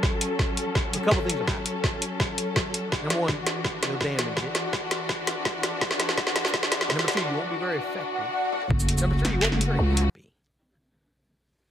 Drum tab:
HH |--x---x---x---x-|--x---x---x---x-|--x---x---x---x-|--x---x---x---x-|
SH |----------------|----------------|----------------|----------------|
CP |----------------|----------------|----------------|----------------|
SD |o---o---o---o---|o---o---o---o---|o-o-o-o-o-o-o-o-|o-o-o-o-o-o-o-o-|
T1 |----------------|----------------|----------------|----------------|
T2 |----------------|----------------|----------------|----------------|
BD |o---o---o---o---|o---o---o---o---|o---o---o---o---|o---o---o---o---|

HH |--x---x---x---x-|----------------|--x---x---x---x-|
SH |----------------|----------------|-x-x------------|
CP |----------------|----------------|--------x-------|
SD |oooooooooooooooo|----------------|------o--o------|
T1 |----------------|--------------o-|----------------|
T2 |----------------|---------------o|----------------|
BD |o---o---o---o---|----------------|o---------------|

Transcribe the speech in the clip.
But a couple things will happen. Number one, you'll damage it. And number two, you won't be very effective. Number three, you won't be very happy.